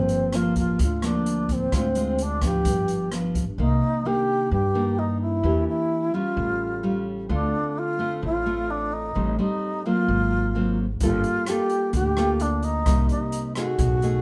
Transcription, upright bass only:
0.00 0.75 G1 loud
0.79 1.68 D2 medium
1.72 2.61 D2 loud
2.65 3.54 G1 medium
3.58 3.80 C2 medium
4.51 5.40 G2 medium
5.43 5.65 E2 medium
6.37 7.26 A1 loud
7.29 7.51 D2 medium
8.23 9.11 A1 medium
9.16 9.37 A1 medium
10.08 10.97 G#1 medium
11.00 11.22 G1 medium
11.93 12.82 D2 medium
12.86 13.08 C2 medium
13.78 14.22 B1 loud

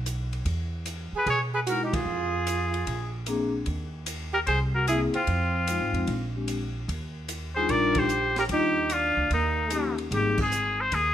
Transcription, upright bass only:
0.00 0.41 B1 medium
0.45 1.08 E2 medium
1.13 muted upright bass stroke soft
1.26 2.02 B2 medium
2.05 2.82 F2 medium
2.87 3.63 A#1 medium
3.67 4.43 D#2 medium
4.47 5.10 C2 medium
5.27 5.77 F2 medium
5.80 5.92 G#2 medium
5.93 6.06 F2 medium
6.08 6.84 A#1 medium
6.88 7.65 D#2 medium
7.69 8.45 A#1 medium
8.50 9.13 D#2 medium
9.17 9.29 D2 medium
9.31 10.07 D#2 medium
10.11 10.87 G#1 medium
10.92 11.13 D#2 medium

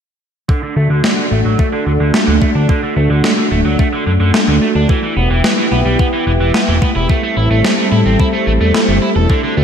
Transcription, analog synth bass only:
0.76 0.88 D2 medium
0.90 1.02 D2 medium
1.31 1.43 A1 medium
1.45 1.57 A1 medium
1.86 1.98 D2 medium
2.00 2.12 D2 medium
2.28 2.40 D2 medium
2.55 2.67 D2 medium
2.97 3.09 D2 medium
3.10 3.22 D2 medium
3.52 3.64 D1 medium
3.65 3.77 D2 medium
4.07 4.19 F#2 medium
4.20 4.32 F#2 medium
4.48 4.60 D2 medium
4.75 4.87 D2 medium
5.17 5.29 E1 medium
5.30 5.42 E1 medium
5.72 5.84 B1 medium
5.85 5.97 B1 medium
6.27 6.39 E1 medium
6.41 6.53 E1 medium
6.68 6.80 E1 medium
6.96 7.08 E1 medium
7.37 7.49 A1 medium
7.51 7.63 A1 medium
7.92 8.04 A2 medium
8.06 8.18 A1 medium
8.47 8.59 A1 medium
8.61 8.73 E2 medium
8.88 9.00 G1 medium
9.16 9.28 E1 medium
9.57 9.63 D2 medium

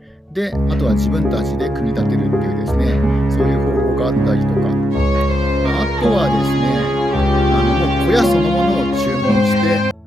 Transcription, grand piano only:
0.52 2.64 C#2 soft
0.88 1.47 G#3 soft
1.25 1.58 F4 soft
1.25 1.58 G#4 soft
1.60 1.93 F4 soft
1.60 1.94 G#4 soft
1.98 2.54 G#2 soft
2.33 2.64 F4 soft
2.33 2.65 G#4 soft
2.67 4.90 C#2 soft
3.03 3.62 G#3 soft
3.40 3.74 F4 soft
3.40 3.74 G#4 soft
3.76 4.12 F4 soft
3.76 4.12 G#4 soft
4.16 4.79 G#2 soft
4.56 4.90 F4 soft
4.56 4.91 G#4 soft
4.95 6.01 C#2 soft
6.04 7.10 G#3 soft
6.04 7.10 F4 soft
6.04 7.11 C#5 soft
7.14 8.19 C#2 soft
8.22 9.26 G#3 soft
8.22 9.26 F4 soft
8.22 9.26 C#5 soft
9.29 9.91 G#2 soft

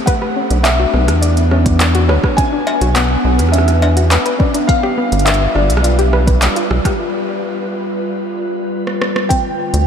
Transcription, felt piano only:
0.06 0.66 F#5 loud
0.63 1.24 E5 loud
1.21 2.11 D5 loud
2.08 2.38 C#5 medium
2.37 2.97 G#5 loud
2.94 3.49 F#5 loud
3.52 4.42 E5 loud
4.39 4.69 D5 medium
4.67 5.27 F5 loud
5.25 5.56 E5 loud
5.54 5.81 D5 medium
5.83 6.95 D5 medium
9.29 9.87 G5 loud

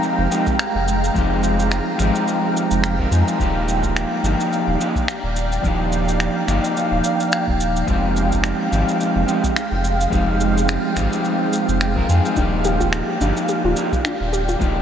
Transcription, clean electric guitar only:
0.00 0.28 F3 medium
0.00 0.28 G#3 medium
0.00 0.29 C4 medium
0.00 0.29 D#4 medium
0.00 0.29 G4 medium
0.30 0.54 F3 medium
0.30 0.54 G#3 medium
0.30 0.54 C4 medium
0.30 0.55 D#4 medium
0.30 0.55 G4 medium
1.14 1.96 F3 medium
1.14 1.96 G#3 medium
1.14 1.97 C4 medium
1.14 1.97 D#4 medium
1.14 1.98 G4 medium
1.98 2.95 F3 medium
1.98 2.96 G#3 medium
1.98 2.96 C4 medium
1.98 2.97 D#4 medium
1.98 2.97 G4 medium
2.99 3.08 F3 medium
2.99 3.09 G#3 medium
2.99 3.09 C4 medium
2.99 3.09 D#4 medium
2.99 3.09 A#4 medium
3.11 3.36 F3 medium
3.11 3.37 G#3 medium
3.11 3.37 C4 medium
3.11 3.37 D#4 medium
3.11 3.37 G#4 medium
3.38 4.20 F3 medium
3.38 4.21 A#3 medium
3.38 4.21 D4 medium
3.38 4.22 D#4 medium
3.42 4.22 G4 loud
4.24 4.77 F3 medium
4.24 4.77 A#3 medium
4.24 4.77 D4 medium
4.24 4.78 D#4 medium
4.24 4.78 G4 medium
4.79 5.03 F3 medium
4.79 5.03 A#3 medium
4.79 5.04 D4 medium
4.79 5.04 D#4 medium
4.79 5.04 G4 medium
5.62 6.44 F3 medium
5.62 6.45 A#3 medium
5.62 6.45 D4 medium
5.62 6.46 D#4 medium
5.66 6.46 G4 medium
6.46 7.84 F3 medium
6.46 7.85 A#3 medium
6.46 7.85 D4 medium
6.46 7.86 D#4 medium
6.51 7.87 G4 medium
7.86 8.69 F3 medium
7.86 8.69 G#3 medium
7.86 8.70 C4 medium
7.86 8.70 D#4 medium
7.86 8.70 G4 loud
8.71 9.25 F3 medium
8.71 9.25 G#3 medium
8.71 9.25 C4 medium
8.71 9.26 D#4 medium
8.71 9.26 G4 medium
9.27 9.51 F3 medium
9.27 9.51 G#3 medium
9.27 9.51 C4 medium
9.27 9.51 D#4 medium
9.27 9.52 G4 medium
10.10 10.93 F3 medium
10.10 10.93 G#3 medium
10.10 10.94 C4 medium
10.10 10.94 D#4 medium
10.10 10.95 G4 loud
10.94 11.92 F3 medium
10.94 11.93 G#3 medium
10.94 11.93 C4 medium
10.94 11.94 D#4 medium
10.98 11.94 G4 medium
11.95 12.05 F3 medium
11.95 12.06 G#3 medium
11.95 12.06 C4 medium
11.95 12.06 D#4 medium
11.95 12.07 A#4 medium
12.08 12.34 F3 medium
12.08 12.34 G#3 medium
12.08 12.34 C4 medium
12.08 12.34 D#4 medium
12.08 12.35 G#4 medium
12.35 13.17 F3 medium
12.35 13.18 A#3 medium
12.35 13.18 D4 medium
12.35 13.19 D#4 medium
12.39 13.19 G4 medium
13.20 13.74 F3 medium
13.20 13.74 A#3 medium
13.20 13.74 D4 medium
13.20 13.74 D#4 medium
13.20 13.75 G4 medium
13.76 14.00 F3 medium
13.76 14.00 A#3 medium
13.76 14.00 D4 medium
13.76 14.00 D#4 medium
13.76 14.01 G4 medium
14.59 14.81 F3 medium
14.59 14.81 A#3 medium
14.59 14.81 D4 medium
14.59 14.81 D#4 medium
14.63 14.81 G4 medium

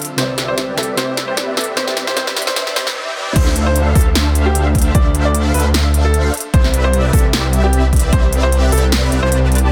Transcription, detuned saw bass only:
0.18 0.76 C2 loud
0.78 0.96 C2 loud
0.97 1.55 C2 loud
1.57 1.75 C2 loud
1.77 2.15 C2 loud
2.17 2.55 C2 loud
2.56 2.74 C2 loud
2.76 2.94 C2 loud
3.36 3.94 D2 loud
3.95 4.93 D2 loud
4.95 5.53 D2 loud
5.54 6.31 D2 loud
6.54 7.11 C2 loud
7.13 8.11 C2 loud
8.13 8.70 C2 loud
8.72 9.10 C2 loud
9.12 9.21 C2 loud
9.23 9.70 C2 medium

